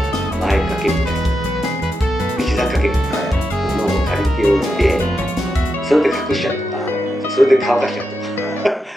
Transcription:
0.00 0.13 F#2 medium
0.00 0.51 F#3 medium
0.00 0.49 A3 medium
0.00 0.32 A4 medium
0.00 0.12 C#5 medium
0.00 closed hi-hat soft
0.13 0.30 F#1 medium
0.13 0.32 G#2 medium
0.13 0.32 D#5 medium
0.13 snare medium
0.13 closed hi-hat soft
0.31 0.48 E1 medium
0.31 0.50 F#2 medium
0.31 0.52 E4 medium
0.31 0.51 C#5 medium
0.31 closed hi-hat soft
0.41 closed hi-hat medium
0.50 0.65 E1 medium
0.50 2.00 E2 medium
0.50 0.87 E3 medium
0.50 0.70 G#3 medium
0.50 1.45 F#4 medium
0.50 0.90 G#4 medium
0.50 0.88 E5 medium
0.50 kick loud
0.50 closed hi-hat medium
0.69 0.76 B1 medium
0.69 1.06 G#3 medium
0.69 closed hi-hat medium
0.78 closed hi-hat medium
0.88 0.95 E2 medium
0.88 1.81 E3 medium
0.88 1.07 G#4 medium
0.88 1.05 C#5 medium
0.88 snare loud
0.88 closed hi-hat medium
0.97 kick medium
1.05 1.21 E1 medium
1.05 1.63 G#3 soft
1.05 1.77 B4 medium
1.05 1.44 D#5 medium
1.05 closed hi-hat medium
1.15 closed hi-hat medium
1.25 1.82 B2 medium
1.25 kick loud
1.25 closed hi-hat medium
1.44 1.58 B1 medium
1.44 2.95 F#4 medium
1.44 1.64 B4 medium
1.44 closed hi-hat medium
1.63 1.99 G#3 medium
1.63 2.01 G#4 medium
1.63 snare loud
1.63 closed hi-hat medium
1.82 1.89 E2 medium
1.82 1.98 E3 medium
1.82 1.90 B4 medium
1.82 closed hi-hat medium
1.92 closed hi-hat medium
2.00 2.15 B1 medium
2.00 2.38 B2 medium
2.00 2.39 A4 medium
2.00 2.20 A4 medium
2.00 kick loud
2.00 closed hi-hat medium
2.20 2.27 F#2 medium
2.20 2.57 A3 medium
2.20 2.57 B4 medium
2.20 closed hi-hat medium
2.29 closed hi-hat medium
2.37 2.45 B2 medium
2.37 3.30 D#3 medium
2.37 2.56 F#4 medium
2.37 snare loud
2.37 closed hi-hat medium
2.47 kick medium
2.57 2.71 B1 medium
2.57 3.12 A3 soft
2.57 2.65 F#4 medium
2.57 2.76 D#5 medium
2.57 closed hi-hat medium
2.66 closed hi-hat medium
2.75 3.29 F#2 medium
2.75 3.34 A4 medium
2.75 3.13 C#5 medium
2.75 kick loud
2.75 closed hi-hat medium
2.94 3.08 C#2 medium
2.94 3.30 F#4 medium
2.94 kick medium
2.94 closed hi-hat medium
3.04 closed hi-hat medium
3.13 3.30 A3 medium
3.13 3.32 D#5 medium
3.13 snare loud
3.13 closed hi-hat medium
3.31 3.39 F#1 medium
3.31 4.79 F#2 medium
3.31 3.51 E4 medium
3.31 3.50 C#5 medium
3.31 kick medium
3.31 closed hi-hat soft
3.41 closed hi-hat medium
3.50 3.65 F#1 medium
3.50 3.88 A#3 medium
3.50 3.89 G#4 loud
3.50 3.88 E5 medium
3.50 closed hi-hat medium
3.68 3.76 C#2 medium
3.68 4.62 F#3 medium
3.68 closed hi-hat soft
3.78 closed hi-hat medium
3.88 3.95 F#2 medium
3.88 4.44 A#3 soft
3.88 4.07 G#4 medium
3.88 4.08 C#5 medium
3.88 snare loud
3.88 closed hi-hat medium
3.97 kick medium
4.06 4.20 F#1 medium
4.06 4.63 C#3 medium
4.06 4.28 B4 medium
4.06 4.44 D#5 medium
4.06 closed hi-hat medium
4.15 closed hi-hat medium
4.25 4.82 E4 medium
4.25 4.64 A#4 medium
4.25 kick loud
4.25 closed hi-hat medium
4.43 4.58 C#2 medium
4.43 4.80 A#3 medium
4.43 4.63 C#5 medium
4.43 closed hi-hat medium
4.62 4.80 F#3 medium
4.62 5.00 G#4 medium
4.62 5.00 A#4 medium
4.62 snare loud
4.62 closed hi-hat medium
4.81 4.88 F1 medium
4.81 5.54 F2 medium
4.81 kick medium
4.81 closed hi-hat medium
4.89 closed hi-hat medium
4.99 5.14 F1 medium
4.99 5.36 B3 medium
4.99 5.40 F4 medium
4.99 5.18 B4 medium
4.99 closed hi-hat medium
5.18 5.26 G#1 medium
5.18 5.54 F3 medium
5.18 5.55 C#5 medium
5.18 closed hi-hat medium
5.28 closed hi-hat medium
5.37 5.44 B1 medium
5.37 5.54 B3 medium
5.37 5.76 F#4 medium
5.37 snare loud
5.37 closed hi-hat medium
5.55 5.63 E1 medium
5.55 6.50 E2 medium
5.55 5.74 E5 medium
5.55 kick medium
5.55 closed hi-hat medium
5.65 closed hi-hat medium
5.74 6.12 G#3 medium
5.74 6.28 E4 medium
5.74 6.12 C#5 medium
5.94 6.48 E3 medium
6.12 6.48 G#3 medium
6.12 6.30 D#5 medium
6.12 snare medium
6.30 6.48 B2 medium
6.30 6.50 C#5 medium
6.30 floor tom medium
6.50 7.60 G#2 medium
6.50 6.69 D#4 medium
6.50 6.87 F#4 medium
6.50 6.88 F#4 medium
6.70 7.61 D#4 medium
6.88 7.06 F#4 medium
6.88 7.25 B4 medium
7.06 8.55 B3 medium
7.06 7.24 F#4 medium
7.24 7.33 E4 medium
7.24 7.62 D#5 medium
7.33 7.42 F#4 medium
7.43 7.80 F#4 medium
7.61 7.97 G#2 medium
7.61 7.97 D#4 medium
7.61 7.81 G#4 medium
7.81 7.90 E4 medium
7.81 8.00 B4 medium
7.90 7.99 F#4 medium
8.00 8.67 G#2 medium
8.00 8.17 D#4 medium
8.00 8.38 F#4 medium
8.00 8.37 C#5 medium
8.18 8.67 D#4 medium
8.38 8.56 F#4 medium
8.38 8.56 B4 medium
8.56 8.67 B3 medium
8.56 8.67 F#4 medium
8.56 8.67 C#5 medium

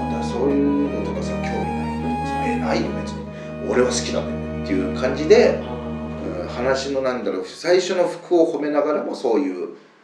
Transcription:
0.00 0.83 D#2 soft
0.00 0.13 B3 soft
0.00 0.50 B4 soft
0.00 0.29 G#5 medium
0.11 0.33 A#3 soft
0.30 0.88 G#3 soft
0.30 0.38 B4 medium
0.50 0.88 B4 soft
0.50 0.57 D#5 medium
0.68 0.87 B4 medium
0.86 3.05 D#2 soft
0.86 1.66 G3 soft
0.86 1.24 A#4 medium
0.86 1.04 D#5 medium
1.05 1.09 B4 medium
1.15 1.19 C#5 soft
1.22 2.04 A#4 medium
1.22 1.44 D#5 medium
1.43 1.64 G5 medium
1.63 2.03 A#3 soft
1.63 1.84 G#5 medium
1.83 2.01 A#5 medium
2.02 2.11 B3 soft
2.02 2.87 G#4 medium
2.02 2.63 G#5 medium
2.24 2.47 C#4 medium
2.45 2.66 B3 soft
2.65 2.88 A#3 soft
2.65 2.87 C#5 medium
2.86 3.09 G#3 soft
2.86 3.08 B4 soft
2.86 3.09 D#5 medium
3.08 3.30 B4 soft
3.30 6.64 D#2 soft
3.30 6.64 A#3 soft
3.30 6.65 F#4 soft
3.30 6.64 D#5 soft

